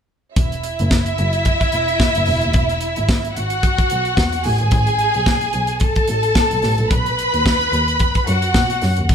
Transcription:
0.36 E1 E4 E5, kick, closed hi-hat
0.52 closed hi-hat
0.64 closed hi-hat
0.79 F#1, closed hi-hat
0.91 kick, snare
1.06 closed hi-hat
1.18 F#1, closed hi-hat
1.33 closed hi-hat
1.45 kick, closed hi-hat
1.61 kick, closed hi-hat
1.72 E1, closed hi-hat
1.88 closed hi-hat
2.00 kick, snare
2.15 F#1, closed hi-hat
2.26 E1, open hi-hat
2.41 D#2, closed hi-hat
2.53 E1, kick, closed hi-hat
2.69 closed hi-hat
2.81 closed hi-hat
2.96 G#1, closed hi-hat
3.09 kick, snare
3.25 closed hi-hat
3.35 G#1 F#4 F#5, closed hi-hat
3.50 closed hi-hat
3.63 kick, closed hi-hat
3.78 kick, closed hi-hat
3.90 B1, closed hi-hat
4.05 closed hi-hat
4.17 E2, kick, snare
4.33 closed hi-hat
4.44 A1 G#4 G#5, open hi-hat
4.58 G#1, closed hi-hat
4.71 A1, kick, closed hi-hat
4.87 closed hi-hat
4.99 closed hi-hat
5.14 B1, closed hi-hat
5.26 kick, snare
5.41 closed hi-hat
5.53 B1, closed hi-hat
5.67 closed hi-hat
5.80 A4 A5, kick, closed hi-hat
5.96 kick, closed hi-hat
6.07 A1, closed hi-hat
6.23 closed hi-hat
6.35 kick, snare
6.51 B1, closed hi-hat
6.62 A1, snare, open hi-hat
6.78 A#1, closed hi-hat
6.90 B1 B4 B5, kick, closed hi-hat
7.06 closed hi-hat
7.19 closed hi-hat
7.33 D#2, closed hi-hat
7.46 kick, snare
7.61 closed hi-hat
7.72 D#2, closed hi-hat
7.88 closed hi-hat
7.99 kick, closed hi-hat
8.15 kick, closed hi-hat
8.27 F#2 F#4 F#5, closed hi-hat
8.42 closed hi-hat
8.54 B2, kick, snare
8.70 closed hi-hat
8.81 F#2, snare, open hi-hat
8.97 D#2, closed hi-hat
9.09 E1, kick, crash

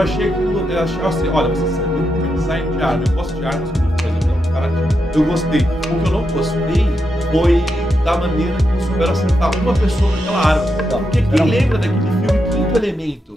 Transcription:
Already playing: E3 C#4 F#4 A#4 E5 A#5
0.06 F#1
1.21 F#1
2.02 C#2
2.37 F#1
3.06 E1 E3 E4 G#4 B4 D#5 G#5, kick, closed hi-hat
3.29 closed hi-hat
3.40 D#1
3.52 closed hi-hat
3.75 E2, kick, closed hi-hat
3.98 finger snap, closed hi-hat
4.21 E2, kick, closed hi-hat
4.44 closed hi-hat
4.90 E1, kick, closed hi-hat
5.13 closed hi-hat
5.36 closed hi-hat
5.59 E1, kick, closed hi-hat
5.83 finger snap, closed hi-hat
5.94 B1
6.06 E1, kick, closed hi-hat
6.29 closed hi-hat
6.75 B1 F#3 D#4 B4, kick, closed hi-hat
6.98 closed hi-hat
7.21 closed hi-hat
7.44 B1, kick, closed hi-hat
7.67 finger snap, closed hi-hat
7.91 B1, kick, closed hi-hat
8.13 closed hi-hat
8.60 B1 C#5, kick, closed hi-hat
8.82 closed hi-hat
9.06 F#2, closed hi-hat
9.29 B1, kick, closed hi-hat
9.52 finger snap, closed hi-hat, reverse cymbal
9.64 C#2
9.75 B1, kick, closed hi-hat
9.98 B1, kick, closed hi-hat
10.44 G#1 F#3 B3 D#4 F#4 G#4 B4 D#5 G#5, kick, closed hi-hat, crash
10.67 closed hi-hat
10.79 F#1, cross-stick
10.90 closed hi-hat
11.13 G#2, kick, closed hi-hat
11.37 finger snap, closed hi-hat
11.60 G#2, kick, closed hi-hat
11.72 cross-stick
11.83 closed hi-hat
12.29 G#1 C#5, kick, closed hi-hat
12.52 closed hi-hat
12.75 closed hi-hat

